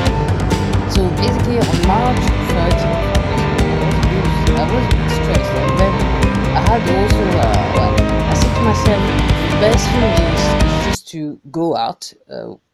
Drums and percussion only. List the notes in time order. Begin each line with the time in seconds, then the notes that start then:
0.06 kick, floor tom
0.28 mid tom
0.40 floor tom
0.51 snare, mid tom
0.73 floor tom, mid tom
0.95 kick
1.28 floor tom
1.40 high tom
1.62 snare
1.73 snare
1.83 kick, floor tom
2.17 floor tom
2.28 kick
2.50 floor tom
2.71 kick
2.82 floor tom
3.15 kick, floor tom
3.58 kick, floor tom
3.91 floor tom
4.03 kick
4.25 floor tom
4.47 kick
4.57 floor tom
4.91 kick, floor tom
5.35 kick, floor tom
5.69 floor tom
5.79 kick
6.01 floor tom
6.23 kick
6.35 floor tom
6.67 kick, floor tom
7.10 kick, floor tom
7.32 mid tom
7.43 floor tom
7.54 kick
7.77 floor tom, mid tom
7.98 kick
8.09 floor tom
8.32 mid tom
8.42 kick, snare, floor tom
8.86 kick, floor tom
9.19 floor tom
9.30 kick
9.52 floor tom
9.74 kick
9.85 floor tom
10.17 kick, floor tom
10.61 kick, floor tom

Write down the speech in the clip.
So basically, on March 13th, I was uh, I was a bit I was a bit stressed, and then I had also uh, well, I said to myself, the best thing is is just to go out, uh,